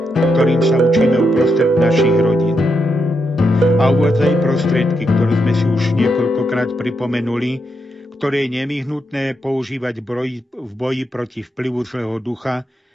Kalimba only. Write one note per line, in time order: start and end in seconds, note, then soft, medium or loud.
0.23 0.39 C5 medium
0.41 0.58 A4 medium
0.62 0.78 G4 medium
0.79 0.97 B4 medium
1.01 1.18 C5 medium
1.20 1.38 E4 medium
1.41 1.58 G4 medium
1.61 1.78 B4 medium
1.82 1.99 C5 medium
1.99 2.10 G4 medium
3.62 3.99 B4 medium
4.03 4.22 A4 medium
4.27 4.85 C5 medium